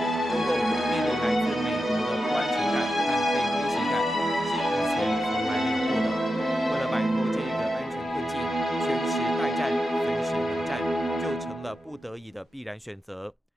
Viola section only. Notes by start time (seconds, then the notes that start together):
Already playing: B3 G#4
0.31 A3 F#4
0.70 B3 D#4
1.09 A3 F#4
1.48 B3 D#4
1.85 A3 F#4
2.22 B3 D#4
2.59 G#3 E4
2.98 B3 D4
3.37 G#3 E4
3.77 B3 D4
4.17 G#3 E4
4.59 B3 D4
5.01 A3 E4
5.44 C4
5.89 A3 E4
6.37 C4
6.86 A3 E4
7.39 C4
7.88 B3